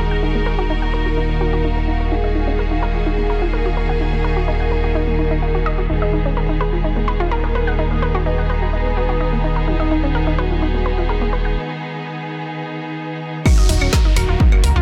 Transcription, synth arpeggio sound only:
0.11 0.18 F#5 medium
0.23 0.30 D#4 medium
0.35 0.46 A#3 medium
0.46 0.54 A#4 loud
0.59 0.66 F#4 loud
0.70 0.81 D#4 loud
0.82 0.89 F#5 medium
0.94 1.01 A#4 loud
1.06 1.10 F#4 medium
1.17 1.25 D#4 medium
1.29 1.40 A#3 medium
1.41 1.49 F#4 loud
1.53 1.60 F#4 loud
1.65 1.72 D#4 loud
1.77 1.81 A#3 medium
1.88 1.93 D#4 medium
2.00 2.07 A#4 medium
2.12 2.23 D#4 medium
2.24 2.31 D#5 medium
2.35 2.43 D#4 medium
2.47 2.58 C#4 medium
2.59 2.70 A#4 loud
2.71 2.75 D#4 medium
2.83 2.90 A#4 loud
2.95 3.02 F4 medium
3.06 3.11 D#4 medium
3.18 3.29 A#3 medium
3.30 3.37 A#4 loud
3.42 3.49 F4 loud
3.53 3.65 A#4 loud
3.66 3.73 F#4 loud
3.77 3.85 A#4 loud
3.89 3.96 F#5 medium
4.01 4.08 D#4 medium
4.13 4.24 A#3 medium
4.24 4.32 A#4 loud
4.37 4.44 F#4 loud
4.48 4.59 D#4 loud
4.60 4.67 F#5 medium
4.72 4.79 A#4 loud
4.84 4.88 F#4 medium
4.95 5.03 D#4 medium
5.07 5.18 A#3 medium
5.19 5.23 D#4 medium
5.31 5.38 D#4 medium
5.42 5.54 F4 medium
5.55 5.62 F#4 medium
5.66 5.71 D#5 loud
5.78 5.83 F#4 medium
5.90 6.01 D#4 medium
6.02 6.09 D#5 medium
6.13 6.21 D#4 medium
6.26 6.36 C#4 medium
6.37 6.48 A#4 loud
6.49 6.53 D#4 medium
6.61 6.68 B4 loud
6.73 6.80 F4 medium
6.84 6.89 D#4 medium
6.96 7.07 A#3 medium
7.08 7.15 B4 loud
7.20 7.27 F4 loud
7.32 7.43 A#4 loud
7.44 7.54 A#3 loud
7.55 7.63 B4 loud
7.67 7.74 F#5 medium
7.79 7.86 D#4 medium
7.91 8.02 A#3 medium
8.02 8.10 B4 loud
8.15 8.22 F#4 loud
8.26 8.37 D#4 loud
8.38 8.45 F#5 medium
8.50 8.57 B4 loud
8.62 8.66 F#4 medium
8.73 8.81 D#4 medium
8.85 8.96 A#3 medium
8.97 9.04 F#4 loud
9.09 9.16 F#4 loud
9.21 9.28 D#4 loud
9.33 9.37 A#3 medium
9.44 9.49 D#4 medium
9.56 9.63 A#4 medium
9.68 9.79 D#4 medium
9.80 9.87 D#5 medium
9.91 9.99 D#4 medium
10.03 10.14 C#4 medium
10.15 10.26 A#4 loud
10.27 10.31 D#4 medium
10.39 10.46 B4 loud
10.51 10.58 F4 medium
10.62 10.67 D#4 medium
10.74 10.85 A#3 medium
10.86 10.93 B4 loud
10.98 11.05 F4 loud
11.09 11.21 A#4 loud
11.22 11.32 A#3 loud
11.33 11.41 B4 loud
11.45 11.52 F#5 medium
13.46 13.57 D#4 medium
13.58 13.65 D#5 medium
13.69 13.77 D#4 medium
13.81 13.92 C#4 medium
13.93 14.04 A#4 loud
14.05 14.09 D#4 medium
14.16 14.24 A#4 loud
14.29 14.36 F4 medium
14.40 14.45 D#4 medium
14.52 14.63 A#3 medium
14.64 14.71 A#4 loud
14.76 14.82 F4 loud

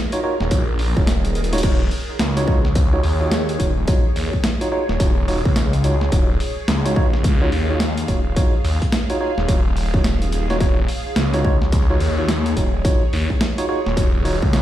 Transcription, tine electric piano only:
0.13 0.19 D#4 loud
0.13 0.19 F4 medium
0.13 0.19 F#4 medium
0.13 0.19 C#5 loud
0.24 0.34 D#4 medium
0.24 0.34 F4 medium
0.24 0.34 F#4 medium
0.24 0.34 C#5 loud
0.52 0.62 D#4 medium
0.52 0.62 F4 medium
0.52 0.62 F#4 medium
0.52 0.62 C#5 medium
0.97 1.07 D#4 medium
0.97 1.07 F4 medium
0.97 1.07 F#4 medium
0.97 1.07 C#5 medium
1.53 1.59 D#4 loud
1.53 1.59 F4 medium
1.53 1.59 F#4 medium
1.53 1.59 C#5 loud
1.64 1.80 D#4 medium
1.64 1.80 F4 medium
1.64 1.80 F#4 medium
1.64 1.80 C#5 medium
2.37 2.46 D#4 medium
2.37 2.46 F4 medium
2.37 2.46 F#4 medium
2.37 2.46 C#5 loud
2.48 2.58 D#4 medium
2.48 2.58 F4 medium
2.48 2.58 F#4 medium
2.48 2.58 C#5 loud
2.93 2.99 D#4 medium
2.93 2.99 F4 medium
2.93 2.99 F#4 medium
2.93 2.99 C#5 loud
3.21 3.31 D#4 medium
3.21 3.31 F4 medium
3.21 3.31 F#4 medium
3.21 3.31 C#5 medium
3.59 3.70 D#4 medium
3.59 3.70 F4 medium
3.59 3.70 F#4 medium
3.59 3.70 C#5 medium
3.88 4.05 D#4 medium
3.88 4.05 F4 medium
3.88 4.05 F#4 medium
3.88 4.05 C#5 loud
4.61 4.68 D#4 loud
4.61 4.68 F4 medium
4.61 4.68 F#4 medium
4.61 4.68 C#5 loud
4.72 4.82 D#4 medium
4.72 4.82 F4 medium
4.72 4.82 F#4 medium
4.72 4.82 C#5 loud
5.00 5.10 D#4 medium
5.00 5.10 F4 medium
5.00 5.10 F#4 medium
5.00 5.10 C#5 medium
5.28 5.39 D#4 medium
5.28 5.39 F4 medium
5.28 5.39 F#4 medium
5.28 5.39 C#5 loud
5.84 5.95 D#4 medium
5.84 5.95 F4 medium
5.84 5.95 F#4 medium
5.84 5.95 C#5 medium
6.12 6.29 D#4 medium
6.12 6.29 F4 medium
6.12 6.29 F#4 medium
6.12 6.29 C#5 medium
6.85 6.94 D#4 loud
6.85 6.95 F4 medium
6.85 6.94 F#4 medium
6.85 6.95 C#5 loud
6.96 7.07 D#4 medium
6.96 7.07 F4 medium
6.96 7.07 F#4 medium
6.96 7.07 C#5 loud
7.42 7.48 D#4 medium
7.42 7.48 F4 medium
7.42 7.48 F#4 medium
7.42 7.48 C#5 loud
7.70 7.80 D#4 medium
7.70 7.80 F4 medium
7.70 7.80 F#4 medium
7.70 7.80 C#5 medium
8.08 8.19 D#4 medium
8.08 8.19 F4 medium
8.08 8.19 F#4 medium
8.08 8.19 C#5 medium
8.36 8.53 D#4 medium
8.36 8.53 F4 medium
8.36 8.53 F#4 medium
8.36 8.53 C#5 loud
9.10 9.16 D#4 loud
9.10 9.16 F4 medium
9.10 9.16 F#4 medium
9.10 9.16 C#5 loud
9.21 9.31 D#4 medium
9.21 9.31 F4 medium
9.21 9.31 F#4 medium
9.21 9.31 C#5 loud
9.48 9.59 D#4 medium
9.48 9.59 F4 medium
9.48 9.59 F#4 medium
9.48 9.59 C#5 medium
9.94 10.04 D#4 medium
9.94 10.04 F4 medium
9.94 10.04 F#4 medium
9.94 10.04 C#5 medium
10.50 10.57 D#4 loud
10.50 10.57 F4 medium
10.50 10.57 F#4 medium
10.50 10.57 C#5 loud
10.61 10.78 D#4 medium
10.61 10.78 F4 medium
10.61 10.78 F#4 medium
10.61 10.78 C#5 medium
11.34 11.43 D#4 medium
11.34 11.43 F4 medium
11.34 11.43 F#4 medium
11.34 11.43 C#5 loud
11.45 11.55 D#4 medium
11.45 11.55 F4 medium
11.45 11.55 F#4 medium
11.45 11.55 C#5 loud
11.90 11.97 D#4 medium
11.90 11.97 F4 medium
11.90 11.97 F#4 medium
11.90 11.97 C#5 loud
12.18 12.29 D#4 medium
12.18 12.29 F4 medium
12.18 12.29 F#4 medium
12.18 12.29 C#5 medium
12.57 12.67 D#4 medium
12.57 12.67 F4 medium
12.57 12.67 F#4 medium
12.57 12.67 C#5 medium
12.85 13.02 D#4 medium
12.85 13.02 F4 medium
12.85 13.02 F#4 medium
12.85 13.02 C#5 loud
13.58 13.65 D#4 loud
13.58 13.65 F4 medium
13.58 13.65 F#4 medium
13.58 13.65 C#5 loud
13.69 13.80 D#4 medium
13.69 13.80 F4 medium
13.69 13.79 F#4 medium
13.69 13.79 C#5 loud
13.97 14.07 D#4 medium
13.97 14.08 F4 medium
13.97 14.07 F#4 medium
13.97 14.07 C#5 loud
14.25 14.36 D#4 medium
14.25 14.35 F4 medium
14.25 14.36 F#4 medium
14.25 14.35 C#5 loud

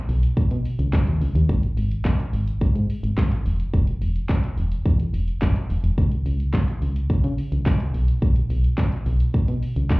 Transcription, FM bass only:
0.09 0.26 B1 loud
0.37 0.43 B2 soft
0.51 0.60 B2 loud
0.79 0.88 C#2 medium
1.07 1.16 D#2 loud
1.21 1.30 C#2 medium
1.35 1.44 D#2 loud
1.49 1.67 G#1 loud
1.77 1.95 G#1 loud
2.33 2.51 G#1 loud
2.61 2.67 G#2 soft
2.75 2.84 G#2 medium
3.03 3.12 G#1 medium
3.18 3.35 G#1 loud
3.46 3.63 E1 loud
3.74 3.91 E1 loud
4.02 4.19 E1 medium
4.58 4.75 E1 medium
4.86 5.03 E2 loud
5.14 5.31 E1 medium
5.42 5.51 F#1 medium
5.70 5.78 E1 medium
5.84 5.92 E1 medium
5.98 6.15 C#2 loud
6.26 6.43 C#2 loud
6.82 6.99 C#2 medium
7.10 7.15 C#3 soft
7.24 7.33 C#3 loud
7.52 7.61 C#2 medium
7.66 7.84 C#2 loud
7.94 8.11 B1 loud
8.22 8.39 B1 loud
8.50 8.68 B1 loud
9.06 9.24 B1 medium
9.34 9.40 B2 medium
9.48 9.57 B2 loud
9.76 9.85 C#2 medium

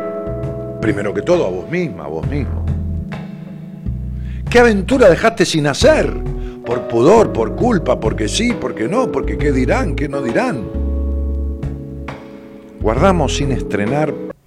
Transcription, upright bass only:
0.27 1.57 B1 medium
2.23 2.98 E1 loud
3.86 5.16 B1 medium
5.81 6.42 E1 loud
7.16 7.91 G#1 medium
8.05 8.42 G#1 medium
9.23 9.37 A#1 medium
9.40 10.00 A1 medium
10.74 11.48 C#2 medium
11.63 12.00 C#2 medium
12.81 12.95 F1 medium
12.98 13.58 E1 loud

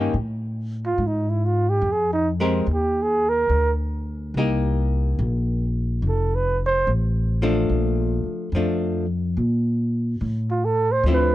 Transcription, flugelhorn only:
0.86 1.09 F4 medium
1.07 1.31 D#4 medium
1.30 1.47 E4 medium
1.45 1.71 F4 medium
1.69 1.94 G4 medium
1.92 2.12 G#4 medium
2.13 2.30 D#4 medium
2.74 3.04 G4 medium
3.03 3.31 G#4 medium
3.29 3.73 A#4 loud
6.08 6.37 A4 medium
6.35 6.61 B4 medium
6.66 6.92 C5 medium
10.51 10.67 F4 medium
10.65 10.94 A4 medium
10.92 11.06 C5 loud
11.13 11.35 B4 medium

